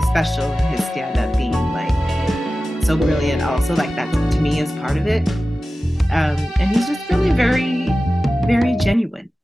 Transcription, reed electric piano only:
X:1
M:4/4
L:1/8
Q:1/4=80
K:Emix
V:1 name="Reed electric piano"
z3 [A,EFBc] [E,B,DFAc]3 z | [E,B,DFA=c^c]2 z [E,B,DFAc]3 z2 | z3 [=F,=C_E=GAd]3 z2 |]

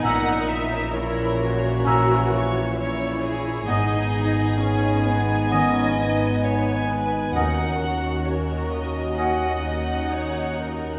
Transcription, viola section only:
X:1
M:4/4
L:1/8
Q:1/4=66
K:G#m
V:1 name="Viola section"
D2 E F3 E2 | D2 C B, C B,3 | D F3 F D3 |]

